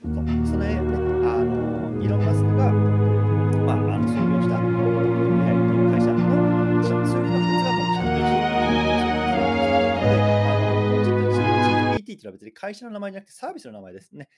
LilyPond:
<<
  \new Staff \with { instrumentName = "Violin section" } { \time 3/4 \key ees \minor \tempo 4 = 90 r2. | r2. | r2. | r2 bes''4 |
ges''4 aes''8 ges''8 f''4 | ees''4. r8 aes''4 | }
  \new Staff \with { instrumentName = "Violin section" } { \time 3/4 \key ees \minor << { r2. | r2. | r2. | r2. |
ees''2 des''4 | ces''2 aes'4 | } \\ { r2. | r2. | r2. | r2. |
bes'2 aes'4 | aes'4 ces''2 | } >> }
  \new Staff \with { instrumentName = "Grand piano" } { \time 3/4 \key ees \minor \tuplet 3/2 { ees,8 bes,8 ees'8 ges'8 bes'8 ges'8 bes,8 ees'8 bes,8 } | \tuplet 3/2 { aes,8 ees8 ees'8 aes'8 ces''8 aes'8 ees8 ees'8 ees8 } | \tuplet 3/2 { bes,8 f8 des'8 f'8 bes'8 f'8 f8 des'8 f8 } | \tuplet 3/2 { bes,8 f8 d'8 f'8 bes'8 f'8 f8 d'8 f8 } |
ees,4 bes4 <ees' bes'>4 | aes,4 aes4 <ees' ces''>4 | }
  \new Staff \with { instrumentName = "Viola section" } { \time 3/4 \key ees \minor << { ges'2. | aes'2. | f'2.~ | f'2~ f'8 r8 |
ges'4 ees'4 des'4 | ces'8 ees'8 aes'8 ges'8 f'8 ees'8 | } \\ { bes2. | ces'2. | des'2. | d'2~ d'8 r8 |
bes8 aes8 ges4 bes8 bes8 | ces'4 ces'2 | } >> }
  \new Staff \with { instrumentName = "Cello section" } { \clef bass \time 3/4 \key ees \minor ees,2. | aes,2. | bes,2.~ | bes,2~ bes,8 r8 |
ees,2 ges,4 | aes,2 ces4 | }
>>